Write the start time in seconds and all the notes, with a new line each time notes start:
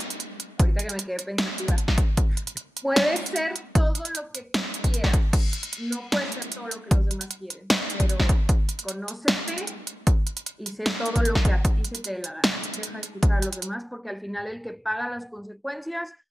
0.00 closed hi-hat
0.10 closed hi-hat
0.20 closed hi-hat
0.40 closed hi-hat
0.60 kick, closed hi-hat
0.79 closed hi-hat
0.89 closed hi-hat
0.99 closed hi-hat
1.19 closed hi-hat
1.38 snare, closed hi-hat
1.58 closed hi-hat
1.68 kick, closed hi-hat
1.78 closed hi-hat
1.88 kick, snare
1.98 kick, closed hi-hat
2.17 kick, closed hi-hat
2.37 closed hi-hat
2.47 closed hi-hat
2.57 closed hi-hat
2.77 closed hi-hat
2.96 snare, closed hi-hat
3.16 closed hi-hat
3.26 closed hi-hat
3.36 closed hi-hat
3.56 closed hi-hat
3.75 kick, closed hi-hat
3.95 closed hi-hat
4.05 closed hi-hat
4.15 closed hi-hat
4.35 closed hi-hat
4.54 snare, closed hi-hat
4.74 closed hi-hat
4.84 kick, closed hi-hat
4.94 closed hi-hat
5.04 kick, snare
5.13 kick, closed hi-hat
5.33 kick, closed hi-hat, crash
5.53 closed hi-hat
5.63 closed hi-hat
5.73 closed hi-hat
5.92 closed hi-hat
6.12 snare, closed hi-hat
6.32 closed hi-hat
6.42 closed hi-hat
6.52 closed hi-hat
6.71 closed hi-hat
6.91 kick, closed hi-hat
7.11 closed hi-hat
7.21 closed hi-hat
7.31 closed hi-hat
7.50 closed hi-hat
7.70 snare, closed hi-hat
7.90 closed hi-hat
8.00 kick, closed hi-hat
8.09 closed hi-hat
8.20 kick, snare
8.29 kick, closed hi-hat
8.49 kick, closed hi-hat
8.69 closed hi-hat
8.79 closed hi-hat
8.88 closed hi-hat
9.08 closed hi-hat
9.28 snare, closed hi-hat
9.48 closed hi-hat
9.58 closed hi-hat
9.67 closed hi-hat
9.87 closed hi-hat
10.07 kick, closed hi-hat
10.27 closed hi-hat
10.37 closed hi-hat
10.46 closed hi-hat
10.66 closed hi-hat
10.86 snare, closed hi-hat
11.06 closed hi-hat
11.16 kick, closed hi-hat
11.25 closed hi-hat
11.35 kick, snare
11.45 kick, closed hi-hat
11.65 kick, closed hi-hat
11.84 closed hi-hat
11.95 closed hi-hat
12.04 closed hi-hat
12.24 closed hi-hat
12.44 snare, closed hi-hat
12.63 closed hi-hat
12.74 closed hi-hat
12.83 closed hi-hat
13.03 closed hi-hat
13.23 kick, closed hi-hat
13.42 closed hi-hat
13.53 closed hi-hat
13.62 closed hi-hat